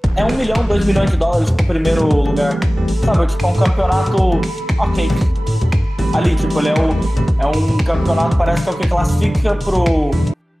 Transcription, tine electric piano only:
X:1
M:4/4
L:1/16
Q:"Swing 16ths" 1/4=116
K:Am
V:1 name="Tine electric piano"
z [E,G,A,CG] z3 [E,G,A,CG]2 [E,G,A,CG] z6 [E,G,A,CG]2- | [E,G,A,CG] [E,G,A,CG]4 [E,G,A,CG] z [E,G,A,CG] z8 | z [E,G,A,CG] z3 [E,G,A,CG]2 [E,G,A,CG] z6 [E,G,A,CG]2- | [E,G,A,CG] [E,G,A,CG]4 [E,G,A,CG] z [E,G,A,CG] z4 z [E,G,A,CG]3 |
z [B,,D,E,G,D] z3 [B,,D,E,G,D]2 [B,,D,E,G,D] z6 [B,,D,E,G,D]2 |]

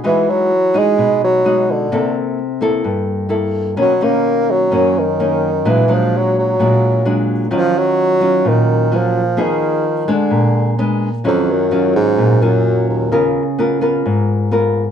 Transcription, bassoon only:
X:1
M:4/4
L:1/8
Q:1/4=129
K:Ebm
V:1 name="Bassoon" clef=bass
=E, ^F,2 ^G,2 F,2 =D,- | =D, z6 z | ^F, ^A,2 F,2 ^D,3 | _F, =F, ^F, F,4 z |
F, G,3 E,2 F,2 | E,3 =D,3 z2 | F,, G,,2 A,,2 G,,2 E,,- | E,, z6 z |]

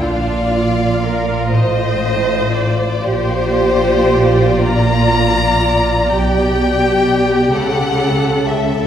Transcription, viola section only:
X:1
M:6/8
L:1/8
Q:3/8=40
K:Bblyd
V:1 name="Viola section"
D F B c3 | G3 F3 | [K:Glyd] G3 A3 |]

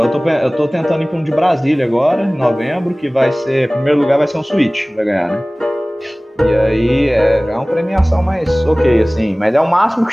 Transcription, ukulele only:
X:1
M:4/4
L:1/8
Q:"Swing" 1/4=76
K:Eb
V:1 name="Ukulele"
[EGBd] [EBd] [EGBd] [EBd]2 [EBd] [EGBd]2 | [FABd] [FAd] [FABd] [FAd]2 [FAd] [FABd]2 | [EAB_c] [EAc] [EABc] [EAc]2 [EAc] [EABc]2 |]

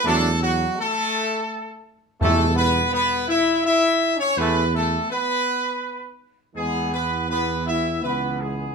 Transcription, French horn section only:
X:1
M:3/4
L:1/16
Q:1/4=82
K:Alyd
V:1 name="French horn section"
A,2 F,2 A,6 z2 | A,2 B,2 B,2 E2 E3 C | B,2 A,2 B,6 z2 | G,2 B,2 B,2 E2 B,2 G,2 |]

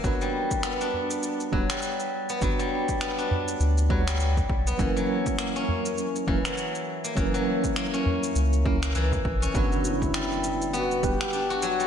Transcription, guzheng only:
X:1
M:4/4
L:1/16
Q:"Swing 16ths" 1/4=101
K:none
V:1 name="Guzheng" clef=bass
^F, G, z2 B, D z4 F, G, z3 B, | ^F, G, z2 B, D z4 F, G, z3 B, | E, ^F, z2 ^A, ^C z4 E, F, z3 A, | E, ^F, z2 ^A, ^C z4 A, A, E, z2 C |
^F, z3 G, z3 B, z3 D ^F F, G, |]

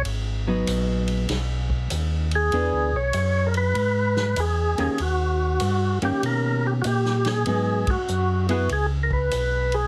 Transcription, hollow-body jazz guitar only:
X:1
M:4/4
L:1/8
Q:"Swing" 1/4=97
K:G#m
V:1 name="Hollow-body jazz guitar"
z [F,B,D]3 z4 | [E,B,=DG] z6 [^D,A,C=G] | z3 [D,A,C=G]3 z2 | [F,B,D] z2 [B,EG] z4 |]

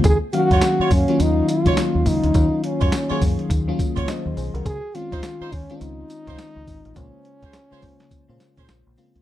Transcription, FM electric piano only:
X:1
M:4/4
L:1/16
Q:"Swing 16ths" 1/4=104
K:Ebdor
V:1 name="FM electric piano"
z2 [E,G,B,Df]3 z2 [E,G,B,DF]3 z [E,G,B,DEF]3 z2 | [E,G,B,DF]3 z2 [E,G,B,DA]3 z [E,G,B,DF]3 [ce]2 [Ac] [GB]- | [GB] z [E,A,CDF]3 z2 [E,A,CDF]3 z [E,A,CDF]3 z2 | [D,A,B,Fc]3 z2 [D,A,B,Fc]3 z [D,A,B,Fc]3 z2 [D,A,B,CF]2 |]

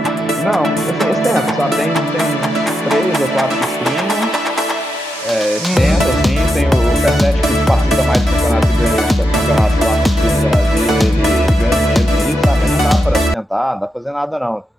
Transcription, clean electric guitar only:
X:1
M:4/4
L:1/8
Q:1/4=126
K:D
V:1 name="Clean electric guitar"
[E,A,DE]3 [E,A,DF]4- [E,A,DF] | [E,A,DE]3 [E,A,DF] [E,A,DE]3 [E,A,DF] | [E,A,DE]2 [E,A,DE]2 z4 | z8 |
z8 | z8 | z8 |]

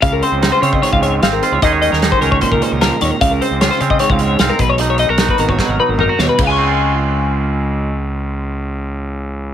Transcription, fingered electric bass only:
X:1
M:4/4
L:1/16
Q:1/4=151
K:Db
V:1 name="Fingered electric bass" clef=bass
D,,2 z D,,2 z D,2 z D,,3 A,,,2 z D,, | E,,3 E,,2 z D,,2 z D,, z D,,2 z E,, z | D,,2 z D,,2 z D,2 z D,,3 C,, z _C,,2- | _C,,3 C,,2 z A,,,2 z A,,, z A,,,2 z E,, z |
D,,16- | D,,16 |]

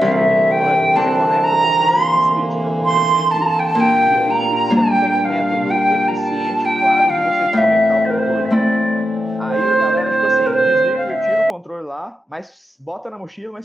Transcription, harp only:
X:1
M:4/4
L:1/8
Q:1/4=64
K:Aphr
V:1 name="Harp"
C,,2 [E,CD]6 | B,,2 [G,B,D]6 | A,,2 [A,CE]6 |]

